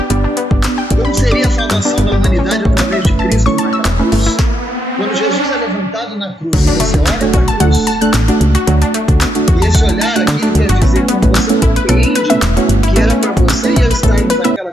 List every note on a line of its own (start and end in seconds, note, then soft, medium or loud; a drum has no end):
0.10 0.26 G1 medium
0.10 0.24 G3 medium
0.10 0.40 B3 medium
0.10 0.40 D4 medium
0.10 0.40 G4 medium
0.10 0.40 D5 loud
0.10 closed hi-hat medium
0.24 0.36 D4 medium
0.37 0.50 B3 medium
0.37 closed hi-hat medium
0.51 0.67 G1 loud
0.51 0.80 B3 medium
0.51 0.80 D4 medium
0.51 0.80 G4 medium
0.51 0.81 D5 medium
0.51 kick loud
0.63 snare loud
0.63 clap loud
0.63 closed hi-hat medium
0.78 0.90 G5 medium
0.90 1.07 A1 loud
0.90 1.20 B3 medium
0.90 1.20 D4 medium
0.90 1.20 G4 medium
0.90 1.20 D5 medium
0.90 kick loud
0.90 closed hi-hat medium
1.05 1.17 B5 medium
1.17 1.34 G1 loud
1.17 closed hi-hat medium
1.31 1.70 B3 medium
1.31 1.70 D4 medium
1.31 1.70 G4 medium
1.31 1.70 D5 medium
1.31 1.43 D6 loud
1.44 1.58 B5 medium
1.44 kick medium
1.44 closed hi-hat medium
1.58 1.70 G6 medium
1.71 1.80 G2 loud
1.71 1.84 G3 medium
1.71 snare medium
1.71 clap loud
1.71 closed hi-hat medium
1.85 2.14 B3 medium
1.85 2.14 D4 medium
1.85 1.97 D4 medium
1.85 2.14 G4 medium
1.85 2.15 D5 loud
1.98 2.06 G1 medium
1.98 2.11 B3 medium
1.98 closed hi-hat medium
2.12 2.26 G1 medium
2.12 2.24 G4 medium
2.24 2.41 A1 loud
2.24 2.38 E3 medium
2.24 2.54 A3 medium
2.24 2.54 C#4 medium
2.24 2.54 E4 medium
2.24 2.54 C#5 medium
2.24 kick loud
2.24 closed hi-hat medium
2.24 riser medium
2.39 2.51 C#4 medium
2.51 2.65 A3 medium
2.51 closed hi-hat medium
2.65 2.82 A1 loud
2.65 2.95 A3 medium
2.65 2.95 C#4 medium
2.65 2.95 E4 medium
2.65 2.95 C#5 medium
2.65 kick loud
2.78 snare loud
2.78 clap loud
2.78 closed hi-hat loud
2.92 3.04 E5 medium
3.05 3.21 F#1 loud
3.05 3.34 A3 medium
3.05 3.35 C#4 medium
3.05 3.35 E4 medium
3.05 3.35 B4 loud
3.05 kick loud
3.05 closed hi-hat medium
3.19 3.31 A5 medium
3.32 3.48 A1 loud
3.32 closed hi-hat medium
3.46 3.84 A3 medium
3.46 3.84 C#4 medium
3.46 3.85 E4 medium
3.46 3.85 C#5 loud
3.46 3.58 C#6 loud
3.58 3.72 A5 medium
3.58 closed hi-hat medium
3.73 3.85 E6 medium
3.85 4.01 E1 medium
3.85 3.99 E3 medium
3.85 snare medium
3.85 clap loud
3.85 closed hi-hat medium
3.99 4.29 A3 medium
3.99 4.11 C#4 medium
3.99 4.29 C#4 medium
3.99 4.29 E4 medium
3.99 4.29 B4 loud
4.12 4.28 G1 medium
4.12 4.25 A3 medium
4.12 open hi-hat medium
4.26 4.38 E4 medium
4.39 kick loud
4.39 snare medium
6.53 6.69 D2 loud
6.53 6.67 F#3 medium
6.53 6.83 A3 medium
6.53 6.83 D4 medium
6.53 6.83 F#4 loud
6.53 kick loud
6.53 closed hi-hat medium
6.53 crash loud
6.53 impact medium
6.67 6.79 D4 medium
6.67 closed hi-hat soft
6.80 6.93 A3 medium
6.80 closed hi-hat medium
6.94 7.10 D2 loud
6.94 7.13 A3 medium
6.94 7.13 D4 medium
6.94 7.14 E4 loud
6.94 kick loud
6.94 closed hi-hat medium
7.07 snare loud
7.07 clap loud
7.07 closed hi-hat loud
7.21 7.50 A3 medium
7.21 7.50 D4 medium
7.21 7.50 F#4 loud
7.21 closed hi-hat medium
7.33 7.50 B1 loud
7.33 7.47 F#4 loud
7.33 kick loud
7.33 closed hi-hat medium
7.48 7.60 A5 medium
7.48 closed hi-hat medium
7.60 7.76 D2 loud
7.60 7.90 A3 medium
7.60 7.90 D4 medium
7.60 7.90 A4 loud
7.60 7.74 F#5 medium
7.60 closed hi-hat medium
7.75 closed hi-hat medium
7.87 8.00 A5 medium
7.87 closed hi-hat medium
8.01 8.20 A3 medium
8.01 8.21 D4 medium
8.01 8.21 A4 loud
8.01 8.13 F#6 medium
8.01 closed hi-hat medium
8.14 8.30 A1 loud
8.14 snare medium
8.14 clap loud
8.14 closed hi-hat medium
8.28 8.57 A3 medium
8.28 8.40 D4 medium
8.28 8.57 D4 medium
8.28 8.58 F#4 loud
8.28 closed hi-hat medium
8.41 8.57 C#2 medium
8.41 closed hi-hat medium
8.55 8.67 F#4 loud
8.55 closed hi-hat medium
8.67 8.84 D2 loud
8.67 8.81 F#3 medium
8.67 8.97 A3 medium
8.67 8.97 D4 medium
8.67 8.97 F#4 loud
8.67 closed hi-hat medium
8.82 8.94 D4 medium
8.82 closed hi-hat medium
8.94 9.08 A3 medium
8.94 closed hi-hat medium
9.08 9.25 D2 loud
9.08 9.28 A3 medium
9.08 9.28 D4 medium
9.08 9.28 F#4 loud
9.08 kick loud
9.08 closed hi-hat medium
9.21 snare loud
9.21 clap loud
9.21 closed hi-hat loud
9.35 9.64 A3 medium
9.35 9.64 D4 medium
9.35 9.65 F#4 loud
9.35 closed hi-hat medium
9.48 9.76 E2 loud
9.48 9.61 F#4 loud
9.48 kick loud
9.48 closed hi-hat medium
9.62 9.74 A5 medium
9.62 closed hi-hat medium
9.74 9.91 D2 loud
9.74 10.04 A3 medium
9.74 10.04 D4 medium
9.74 10.04 E4 loud
9.74 9.88 F#5 medium
9.74 kick loud
9.74 closed hi-hat medium
9.89 closed hi-hat medium
10.01 10.15 A5 medium
10.01 closed hi-hat medium
10.15 10.35 A3 medium
10.15 10.35 D4 medium
10.15 10.35 F#4 loud
10.15 10.27 F#6 medium
10.15 closed hi-hat medium
10.28 10.37 D3 loud
10.28 snare medium
10.28 clap loud
10.28 closed hi-hat medium
10.42 10.71 A3 medium
10.42 10.72 D4 medium
10.42 10.54 D4 medium
10.42 10.72 F#4 loud
10.42 closed hi-hat medium
10.55 10.64 D2 medium
10.55 closed hi-hat medium
10.69 10.83 G1 medium
10.69 10.81 F#4 medium
10.69 closed hi-hat medium
10.81 10.98 A1 loud
10.81 11.11 A3 medium
10.81 10.95 A3 medium
10.81 11.11 B3 medium
10.81 11.11 C#4 medium
10.81 11.11 E4 medium
10.81 11.11 B4 loud
10.81 kick loud
10.81 closed hi-hat medium
10.96 11.08 C#4 medium
10.96 closed hi-hat medium
11.08 11.22 B3 medium
11.08 closed hi-hat medium
11.22 11.39 A1 loud
11.22 11.42 A3 medium
11.22 11.42 B3 medium
11.22 11.42 C#4 medium
11.22 11.42 E4 medium
11.22 11.42 B4 loud
11.22 kick loud
11.22 closed hi-hat medium
11.35 snare loud
11.35 clap loud
11.35 closed hi-hat loud
11.49 11.78 A3 medium
11.49 11.79 B3 medium
11.49 11.79 C#4 medium
11.49 11.79 E4 medium
11.49 11.79 A4 loud
11.49 closed hi-hat medium
11.62 11.78 A1 medium
11.62 11.76 E4 loud
11.62 kick loud
11.62 closed hi-hat medium
11.76 11.88 B4 medium
11.76 closed hi-hat medium
11.89 12.05 B1 loud
11.89 12.18 A3 medium
11.89 12.18 B3 medium
11.89 12.18 C#4 medium
11.89 12.18 E4 medium
11.89 12.02 A4 medium
11.89 12.19 B4 loud
11.89 closed hi-hat medium
12.03 closed hi-hat medium
12.15 12.29 B4 medium
12.15 closed hi-hat medium
12.30 12.49 A3 medium
12.30 12.49 B3 medium
12.30 12.49 C#4 medium
12.30 12.49 E4 medium
12.30 12.49 B4 medium
12.30 12.42 E5 medium
12.30 closed hi-hat medium
12.42 12.58 E1 loud
12.42 snare medium
12.42 clap loud
12.42 closed hi-hat loud
12.56 12.86 A3 medium
12.56 12.86 B3 medium
12.56 12.68 C#4 medium
12.56 12.86 C#4 medium
12.56 12.86 E4 medium
12.56 12.86 F#4 loud
12.56 closed hi-hat medium
12.69 12.97 G1 loud
12.69 closed hi-hat medium
12.83 12.95 E4 loud
12.83 closed hi-hat medium
12.96 13.12 A1 loud
12.96 13.09 A3 medium
12.96 13.26 A3 medium
12.96 13.26 B3 medium
12.96 13.26 C#4 medium
12.96 13.26 E4 medium
12.96 13.26 B4 loud
12.96 closed hi-hat medium
13.10 13.22 C#4 medium
13.10 closed hi-hat medium
13.23 13.36 B3 medium
13.23 closed hi-hat medium
13.37 13.53 A1 loud
13.37 13.56 A3 medium
13.37 13.56 B3 medium
13.37 13.56 C#4 medium
13.37 13.56 E4 medium
13.37 13.56 F#4 loud
13.37 kick loud
13.37 closed hi-hat medium
13.49 snare loud
13.49 clap loud
13.49 closed hi-hat loud
13.64 13.93 A3 medium
13.64 13.93 B3 medium
13.64 13.93 C#4 medium
13.64 13.93 E4 medium
13.64 13.93 B4 loud
13.64 closed hi-hat medium
13.76 13.93 B1 loud
13.76 13.90 E4 loud
13.76 kick loud
13.76 closed hi-hat medium
13.90 14.02 B4 medium
13.90 closed hi-hat medium
14.03 14.19 A1 loud
14.03 14.33 A3 medium
14.03 14.33 B3 medium
14.03 14.33 C#4 medium
14.03 14.33 E4 medium
14.03 14.17 A4 medium
14.03 14.33 B4 loud
14.03 kick loud
14.03 closed hi-hat loud
14.18 closed hi-hat medium
14.30 14.43 B4 medium
14.30 closed hi-hat medium
14.44 14.56 A3 medium
14.44 14.56 B3 medium
14.44 14.56 C#4 medium
14.44 14.56 E4 medium
14.44 14.56 B4 loud
14.44 14.56 E5 medium
14.44 closed hi-hat medium